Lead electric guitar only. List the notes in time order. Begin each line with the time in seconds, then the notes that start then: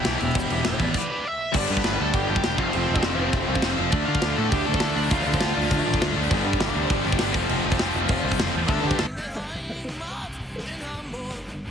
0.06 E5 G5
0.20 E5 G5
0.36 G4 E5
0.52 G4 E5
0.68 G4 E5
0.81 B4 D5
0.98 B4 D5
1.11 B4 D5
1.27 E5
1.57 D4 D5
1.72 B3 B4
1.85 B4 B5
2.01 A4 A5
2.14 G4 G5
2.28 G4 G5
2.57 F4 F5
2.70 C4 C5
3.91 D4 D5
4.05 F4 F5
4.36 A4 A5
4.49 G4 G5
4.66 A4 A5
4.80 A4 A5
4.95 D4 D5
5.11 F4 F5
8.70 A4 A5
8.86 G4 G5
8.99 A4 A5